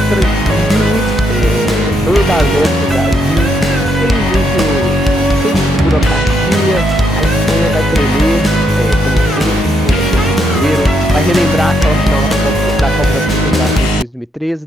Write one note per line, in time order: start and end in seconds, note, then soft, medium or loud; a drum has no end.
0.00 0.14 G#1 medium
0.00 0.19 G#2 medium
0.00 0.20 D#3 medium
0.00 0.21 D#3 medium
0.00 0.21 G#3 medium
0.00 0.22 G#3 loud
0.00 0.21 B3 medium
0.00 0.21 D#4 medium
0.00 0.24 B4 medium
0.20 0.38 G#1 medium
0.20 1.41 G#2 medium
0.20 1.41 D#3 medium
0.20 1.41 G#3 medium
0.20 1.42 B3 loud
0.20 1.41 D#4 loud
0.20 kick loud
0.24 0.48 D#5 loud
0.46 0.62 G#1 loud
0.46 kick medium
0.46 open hi-hat medium
0.50 0.73 C#5 medium
0.70 0.86 G#1 medium
0.70 snare loud
0.70 open hi-hat medium
0.75 1.36 B4 medium
0.93 1.10 G#1 medium
0.93 1.64 G#2 medium
0.93 1.66 D#3 medium
0.93 1.65 G#3 medium
0.93 open hi-hat medium
1.07 snare soft
1.18 1.51 G#1 loud
1.18 kick loud
1.18 open hi-hat medium
1.36 1.65 A#4 medium
1.42 1.65 G#2 medium
1.42 1.66 D#3 medium
1.42 1.66 G#3 medium
1.42 1.66 B3 medium
1.42 1.65 D#4 loud
1.42 kick medium
1.42 open hi-hat medium
1.66 1.83 G#1 medium
1.66 2.13 G#2 medium
1.66 2.14 D#3 medium
1.66 2.14 G#3 medium
1.66 2.15 B3 medium
1.66 2.15 D#4 medium
1.66 snare loud
1.66 open hi-hat medium
1.92 2.07 F1 medium
1.92 open hi-hat medium
2.13 2.31 F#1 loud
2.13 3.34 F#2 medium
2.13 3.34 C#3 medium
2.13 3.35 F#3 loud
2.13 3.35 A#3 loud
2.13 2.39 A#4 loud
2.13 kick loud
2.13 open hi-hat medium
2.17 3.34 C#4 medium
2.40 2.56 F#1 loud
2.40 2.65 A#4 medium
2.40 kick medium
2.40 open hi-hat medium
2.64 2.80 E2 medium
2.64 2.89 C#5 loud
2.64 snare loud
2.64 open hi-hat medium
2.87 3.04 F#1 medium
2.87 3.57 F#2 medium
2.87 3.59 C#3 medium
2.87 3.58 F#3 medium
2.87 open hi-hat medium
2.92 3.14 E5 loud
3.13 3.29 F#1 loud
3.13 3.38 D#5 medium
3.13 kick loud
3.35 3.53 F#1 medium
3.35 3.58 F#2 medium
3.35 3.59 C#3 medium
3.35 3.59 F#3 medium
3.35 3.59 A#3 medium
3.35 3.58 C#4 medium
3.35 3.87 C#5 loud
3.35 kick medium
3.35 open hi-hat medium
3.59 3.77 F#1 medium
3.59 4.07 F#2 medium
3.59 4.07 C#3 medium
3.59 4.08 F#3 medium
3.59 4.08 A#3 medium
3.59 4.09 C#4 medium
3.59 snare loud
3.59 open hi-hat medium
3.85 4.01 F#1 medium
3.85 4.11 B4 medium
3.85 open hi-hat medium
4.09 4.26 F#1 medium
4.09 5.28 F#2 loud
4.09 5.29 C#3 loud
4.09 5.29 F#3 loud
4.09 5.29 A#3 loud
4.09 5.28 C#4 loud
4.09 4.35 D#5 loud
4.09 kick loud
4.34 4.50 F#1 loud
4.34 4.59 C#5 loud
4.34 kick medium
4.34 open hi-hat medium
4.58 4.74 F#1 loud
4.58 5.51 C#5 medium
4.58 snare loud
4.58 open hi-hat medium
4.82 4.98 F#1 medium
4.82 5.52 F#2 medium
4.82 5.53 C#3 medium
4.82 5.52 F#3 loud
4.82 open hi-hat medium
5.07 5.38 F#1 loud
5.07 kick loud
5.07 open hi-hat medium
5.29 5.53 F#2 medium
5.29 5.53 C#3 medium
5.29 5.53 F#3 medium
5.29 5.52 A#3 medium
5.29 5.52 C#4 medium
5.29 kick medium
5.29 open hi-hat medium
5.54 5.70 F#1 medium
5.54 6.01 F#2 medium
5.54 6.01 C#3 medium
5.54 6.02 F#3 medium
5.54 6.02 A#3 medium
5.54 6.02 C#4 medium
5.54 snare medium
5.78 5.94 C#2 medium
5.78 mid tom loud
5.91 floor tom loud
6.01 6.19 G#1 medium
6.01 7.21 G#2 medium
6.01 7.22 D#3 medium
6.01 7.22 G#3 medium
6.01 7.22 B3 loud
6.01 7.20 D#4 loud
6.01 kick loud
6.01 crash loud
6.07 6.29 B4 loud
6.27 6.43 G#1 medium
6.27 6.51 B4 medium
6.27 kick medium
6.27 open hi-hat medium
6.51 6.67 F#2 medium
6.51 6.77 D#5 loud
6.51 snare loud
6.51 open hi-hat medium
6.74 6.91 G#1 medium
6.74 7.45 G#2 medium
6.74 7.46 D#3 medium
6.74 7.46 G#3 medium
6.74 7.01 E5 loud
6.74 open hi-hat medium
6.88 snare soft
6.99 7.15 G#1 medium
6.99 7.25 D#5 medium
6.99 kick loud
6.99 open hi-hat medium
7.22 7.39 G#1 medium
7.22 7.45 G#2 medium
7.22 7.46 D#3 medium
7.22 7.46 G#3 medium
7.22 7.46 B3 medium
7.22 7.45 D#4 medium
7.22 7.74 C#5 loud
7.22 kick medium
7.22 open hi-hat medium
7.46 7.63 G#1 loud
7.46 7.93 G#2 medium
7.46 7.93 D#3 medium
7.46 7.94 G#3 medium
7.46 7.95 B3 medium
7.46 7.95 D#4 medium
7.46 snare loud
7.46 open hi-hat medium
7.71 7.87 G#1 medium
7.71 7.97 B4 medium
7.71 open hi-hat medium
7.94 8.12 G#1 loud
7.94 9.14 G#2 loud
7.94 9.15 D#3 loud
7.94 9.15 G#3 loud
7.94 9.15 B3 medium
7.94 9.14 D#4 loud
7.94 8.21 D#5 loud
7.94 kick loud
7.94 open hi-hat medium
8.19 8.36 G#1 loud
8.19 8.46 C#5 medium
8.19 kick medium
8.19 open hi-hat medium
8.44 8.60 G#1 loud
8.44 9.38 B4 medium
8.44 snare loud
8.44 open hi-hat medium
8.68 8.84 G#1 medium
8.68 9.40 G#2 medium
8.68 9.40 D#3 medium
8.68 9.39 G#3 loud
8.68 open hi-hat medium
8.92 9.24 G#1 loud
8.92 kick loud
9.15 9.38 G#2 medium
9.15 9.39 D#3 medium
9.15 9.40 G#3 medium
9.15 9.39 B3 medium
9.15 9.39 D#4 medium
9.15 kick medium
9.15 open hi-hat medium
9.40 9.57 G#1 medium
9.40 9.87 G#2 medium
9.40 9.87 D#3 medium
9.40 9.88 G#3 medium
9.40 9.88 B3 medium
9.40 9.89 D#4 medium
9.40 snare loud
9.40 open hi-hat medium
9.64 9.81 D#2 medium
9.64 open hi-hat medium
9.88 10.05 F#1 medium
9.88 11.08 F#2 medium
9.88 11.09 C#3 medium
9.88 11.09 F#3 loud
9.88 11.08 A#3 loud
9.88 11.07 C#4 loud
9.88 kick loud
9.88 open hi-hat medium
9.93 10.16 A#4 medium
10.13 10.29 F#1 loud
10.13 kick medium
10.13 open hi-hat medium
10.18 10.66 A#4 medium
10.37 10.53 E2 loud
10.37 snare loud
10.37 open hi-hat loud
10.61 10.78 F#1 medium
10.61 11.32 F#2 medium
10.61 11.33 C#3 medium
10.61 11.32 F#3 loud
10.61 10.87 C#5 loud
10.61 open hi-hat medium
10.74 snare soft
10.85 11.02 F#1 loud
10.85 11.09 E5 medium
10.85 kick loud
10.85 open hi-hat medium
11.09 11.26 F#1 medium
11.09 11.32 F#2 medium
11.09 11.33 C#3 medium
11.09 11.33 F#3 medium
11.09 11.32 A#3 medium
11.09 11.32 C#4 loud
11.09 11.36 D#5 loud
11.09 kick medium
11.09 open hi-hat medium
11.33 11.50 F#1 medium
11.33 11.80 F#2 medium
11.33 11.81 C#3 medium
11.33 11.81 F#3 medium
11.33 11.82 A#3 medium
11.33 snare loud
11.33 open hi-hat medium
11.37 11.82 C#4 medium
11.37 11.82 C#5 medium
11.57 11.74 F#1 medium
11.57 open hi-hat medium
11.81 11.98 G#1 medium
11.81 13.02 G#2 medium
11.81 13.02 D#3 loud
11.81 13.03 G#3 loud
11.81 13.02 B3 medium
11.81 13.01 D#4 medium
11.81 12.32 D#5 loud
11.81 kick loud
11.81 open hi-hat medium
12.06 12.23 G#1 loud
12.06 kick medium
12.06 open hi-hat medium
12.30 12.47 G#1 medium
12.30 12.81 C#5 loud
12.30 snare loud
12.30 open hi-hat medium
12.55 12.71 G#1 medium
12.55 13.27 G#2 medium
12.55 13.27 D#3 medium
12.55 13.26 G#3 medium
12.55 open hi-hat medium
12.68 snare soft
12.79 13.11 G#1 medium
12.79 13.26 B4 medium
12.79 kick loud
13.03 13.25 G#2 medium
13.03 13.26 D#3 medium
13.03 13.27 G#3 medium
13.03 13.26 B3 medium
13.03 13.26 D#4 loud
13.03 kick medium
13.03 open hi-hat medium
13.26 13.44 G#1 medium
13.26 13.74 G#2 medium
13.26 13.74 D#3 medium
13.26 13.75 G#3 medium
13.26 13.75 B3 medium
13.26 13.76 D#4 medium
13.26 snare medium
13.51 13.68 D#2 medium
13.51 snare loud
13.65 snare medium
13.75 14.02 G#1 medium
13.75 14.02 G#2 medium
13.75 14.02 D#3 loud
13.75 14.02 G#3 loud
13.75 kick loud
13.75 crash loud